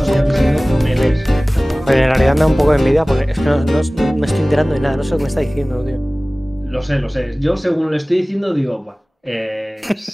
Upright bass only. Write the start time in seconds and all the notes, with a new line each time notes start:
0.07 C2
0.37 D2
0.66 A1
1.27 G1
1.56 D#2
2.17 D2
2.47 A1
3.07 G1
3.37 D#2
3.98 D2
4.27 G1